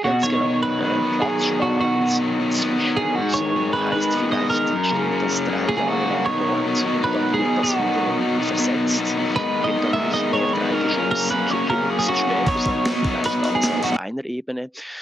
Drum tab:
HH |----------------|----------------|----------------|----------------|
SD |----------------|----------------|----------------|----------------|
BD |----------------|----------------|----------------|----------------|

HH |----------------|----------------|----------------|----------------|
SD |----------------|----------------|----------------|----------------|
BD |----------------|----------------|----------------|----------------|

HH |o-o-o-o-o-o-o-o-|
SD |----o-------o--o|
BD |o-o---o---------|